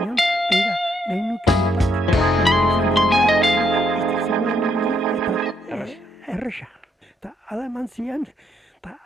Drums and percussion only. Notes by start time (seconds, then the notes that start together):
1.47 kick, snare, closed hi-hat, tambourine
1.80 kick, closed hi-hat
2.13 kick, crash